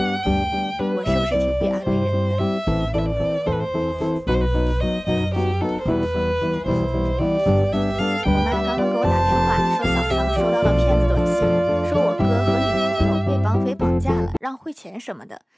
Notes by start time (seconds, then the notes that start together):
Already playing: G3 F#5
0.00 B3 D4 G4
0.23 D2 G2 D3 G3 B3 D4 G4 G5
0.52 G3 B3 D4 G4
0.79 G3 B3 D4 G4 B4
1.06 C2 C3 G3 C4 E4 G4 E5
1.32 G3 C4 E4 D5
1.36 G4
1.61 G3 C4 E4 G4
1.85 G2 C3 G3 C4 E4 G4 C5
2.12 G3 C4 E4 G4
2.38 G3 C4 E4 G4 E5
2.66 A1 A2 E3 C4 E4 A4
2.94 E3 C4 E4 A4 D5
2.98 E5
3.05 D5
3.19 E3 C4 E4 A4
3.46 E2 A2 E3 C4 E4 A4 C5
3.52 B4
3.60 C5
3.74 E3 C4 E4 A4
4.00 E3 C4 E4 A4
4.27 B1 B2 F#3 B3 D#4 F#4 B4
4.34 C5
4.41 B4
4.54 F#3 B3 D#4 F#4
4.80 F#3 B3 D#4 F#4 D#5
5.07 F#2 B2 F#3 B3 D#4 F#4 D#5
5.35 F#3 B3 D#4 F#4 G4
5.61 F#3 B3 D#4 F#4 A4
5.80 C5
5.86 E2 B2 E3 G3 B3 E4 B4
6.14 E3 G3 B3 E4
6.41 E3 G3 B3 E4
6.64 B1 E2 B2 E3 G3 E4 C5
6.68 B3
6.93 E3 G3 B3 E4
7.18 E3 G3 B3 E4 G4 D5
7.46 G1 G2 D3 G3 B3 D4 G4
7.72 G3 B3 D4 G4 E5
7.98 G3 B3 D4 G4 A4 F5
8.26 D2 G2 D3 G3 B3 D4 G4 B4 G5
8.52 G3 B3 D4 G4 E5
8.77 G3 B3 D4 F4 G4 D5
9.03 F1 F3 A3 C4 G4 C5 A5
9.30 F3 A3 C4 G4
9.57 F3 A3 C4 G4
9.84 C2 F3 A3 C4 G4 A4 F5
10.09 F3 A3 C4 G4 E5
10.36 F3 A3 C4 G4 D5
10.40 F4
10.62 B1 B2 F3 A3 D4 A4
10.89 F3 A3 D4 A4
11.16 F3 A3 D4 F4 A4 D5
11.41 F2 B2 F3 A3 D4 A4
11.67 F3 A3 D4 A4
11.94 F3 A3 D4 F4 A4 D5
12.19 G1 G3 C4 E4 G4 E5
12.47 G3 C4 E4 G4
12.73 G3 C4 E4 G4
13.00 G2 G3 C4 E4 G4
13.26 G3 C4 E4 G4
13.54 G3 C4 E4 G4
13.79 F1 F3 C4 F4 A4
14.08 F3 C4 F4 A4